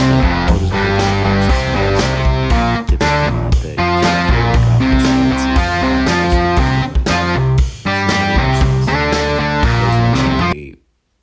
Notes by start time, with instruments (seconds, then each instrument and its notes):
Already playing: distorted electric guitar C3
0.00 picked electric bass C2, distorted electric guitar C4
0.21 picked electric bass F1, distorted electric guitar F2 F3, kick
0.48 picked electric bass F1, distorted electric guitar F2, kick, open hi-hat
0.72 picked electric bass G1, distorted electric guitar G2 G3
0.99 snare, open hi-hat
1.24 picked electric bass G1, distorted electric guitar G2 G3
1.49 picked electric bass C2, distorted electric guitar C3 C4, kick, open hi-hat
1.75 picked electric bass G1, distorted electric guitar G2 G3
1.99 picked electric bass C2, distorted electric guitar C3 C4, snare, open hi-hat
2.25 kick
2.50 picked electric bass A#1, distorted electric guitar A#2 A#3, kick, open hi-hat
2.76 muted distorted electric guitar stroke
2.89 kick
3.01 picked electric bass D2, distorted electric guitar D3 D4, snare, open hi-hat
3.27 picked electric bass A#1, distorted electric guitar A#2
3.52 kick, open hi-hat
3.78 picked electric bass F2, distorted electric guitar F3 F4
4.02 picked electric bass F2, distorted electric guitar F3 F4, snare, open hi-hat
4.29 picked electric bass A#1, distorted electric guitar A#2 A#3, kick
4.54 picked electric bass A#1, distorted electric guitar A#2, kick, open hi-hat
4.80 picked electric bass C2, distorted electric guitar C3 C4
4.92 kick
5.05 snare, open hi-hat
5.31 picked electric bass C2, distorted electric guitar C3 C4
5.56 picked electric bass F2, distorted electric guitar F3 F4, kick, open hi-hat
5.81 picked electric bass C2, distorted electric guitar C3 C4
6.06 picked electric bass F2, distorted electric guitar F3 F4, snare, open hi-hat
6.32 kick
6.56 picked electric bass C2, distorted electric guitar C3 C4, kick, open hi-hat
6.83 muted distorted electric guitar stroke
6.95 kick
7.06 picked electric bass F2, distorted electric guitar F3, snare, open hi-hat
7.11 distorted electric guitar F4
7.35 picked electric bass C2, distorted electric guitar C3
7.58 kick, open hi-hat
7.85 picked electric bass G2, distorted electric guitar G3 G4
8.09 picked electric bass G2, distorted electric guitar G3 G4, snare, open hi-hat
8.36 picked electric bass C2, distorted electric guitar C3 C4, kick
8.61 picked electric bass C2, distorted electric guitar C3, kick, open hi-hat
8.88 picked electric bass D2, distorted electric guitar D3 D4
9.12 snare, open hi-hat
9.39 picked electric bass D2, distorted electric guitar D3 D4
9.63 picked electric bass A#1, distorted electric guitar A#2 A#3, kick, open hi-hat
10.13 picked electric bass C2, distorted electric guitar C3 C4, snare
10.26 high tom
10.39 picked electric bass F2, distorted electric guitar F3 F4, mid tom